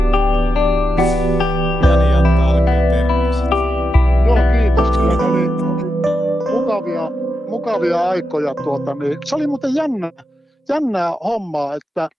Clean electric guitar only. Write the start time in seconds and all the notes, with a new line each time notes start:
Already playing: E3 B3 D4 G4
0.14 G4
0.56 D4
0.98 B3
1.40 G4
1.83 G4
2.25 E4
2.67 B3
3.09 E4
3.52 G4
3.94 E4
4.36 B3
4.78 G4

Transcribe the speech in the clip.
Jani Jantta Alkion terveiset. Joo, kiitos. Kyllä ne oli, ne oli mukavia, mukavia aikoja. Tuota, niin, se oli muuten jännä, jännää hommaa, että